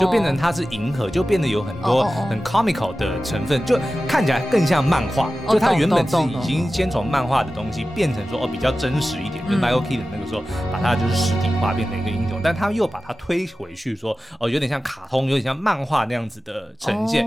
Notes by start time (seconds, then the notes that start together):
Already playing: A#1 A#2 C#4 D#4 C5 D#5 F5 C6 D6, impact
0.03 taiko mid
0.19 A#2, taiko mid
0.34 taiko mid
0.51 A#2
0.82 A#3
1.12 A#2 C#3 A#3 F4 C5, taiko
1.44 A#3 C6, taiko mid
1.75 A#2
1.90 taiko mid
1.96 C#6
2.04 A#2 G#6, taiko mid
2.22 taiko mid
2.38 A#2
2.67 A#3
2.98 C2 C3 D#3 G3 C4 D#4 G4 C5 D#5 C7, taiko
3.30 C4, taiko mid
3.62 C3 C#7
3.77 taiko mid
3.93 C3, taiko mid
4.09 taiko mid
4.25 C3
4.55 C4
4.87 C3 D#3 G3 C4 D#4, taiko
5.18 C4, taiko mid
5.50 C3
5.65 taiko mid
5.70 C7
5.81 C3, taiko mid
5.97 taiko mid
6.13 C3
6.28 taiko low-mid
6.43 C4, taiko mid
6.59 taiko low
6.72 D#2 D#3 F#3 A#3 F#4 D#5 F5 A#5, taiko
7.06 D#4, taiko mid
7.37 D#3
7.53 taiko mid
7.67 D#3, taiko mid
7.84 taiko mid
8.00 D#3
8.31 D#4
8.62 D#3 F#3 A#3 F#4, taiko
8.93 D#4 A#5, taiko mid
9.25 D#3
9.40 taiko mid
9.56 D#3, taiko mid
9.71 taiko mid
9.88 D#3
10.18 D#4
10.49 F#1 F#2 C#3 F#3 A#3 F#4 C#5 F#5 A#5, taiko
10.80 F#3, taiko mid
11.11 F#2 C#5 D7
11.27 taiko mid
11.43 F#2, taiko mid
11.59 taiko mid
11.74 F#2
12.06 F#3